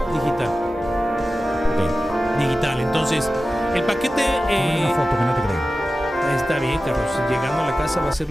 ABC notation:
X:1
M:3/4
L:1/8
Q:1/4=89
K:Bb
V:1 name="Cornet"
F E F2 G d | c A F A B F | F2 A2 B2 | c z G2 A2 |]
V:2 name="Flugelhorn"
B,2 D2 E2 | F2 C2 D2 | C B, C2 D G | F =E C E F C |]
V:3 name="Trombone" clef=bass
F,2 B,4 | A,2 A,2 B,2 | A, G, F,2 D, D, | C, =E, G, G, F, E, |]
V:4 name="Bass trombone" clef=bass
D,, G,, F,, A,, G,, G,, | A,, F,, A,, C, B,,2 | z6 | z6 |]